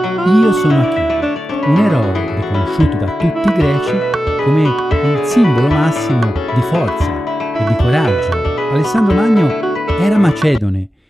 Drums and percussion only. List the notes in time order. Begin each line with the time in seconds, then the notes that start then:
2.83 calabash thump
3.48 calabash click
3.62 calabash thump
4.14 calabash click
4.27 calabash thump
4.79 calabash click
4.92 calabash thump
5.58 calabash click
5.71 calabash thump
6.23 calabash click
6.35 calabash thump
6.88 calabash click
7.00 calabash thump
7.67 calabash click
7.80 calabash thump
8.32 calabash click
8.46 calabash thump
8.98 calabash click
9.11 calabash thump
9.90 calabash thump
10.29 calabash click
10.42 calabash click
10.54 calabash thump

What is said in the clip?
io sono Achille, un eroe riconosciuto da tutti i greci come il simbolo massimo di forza e di coraggio. Alessandro Magno era macedone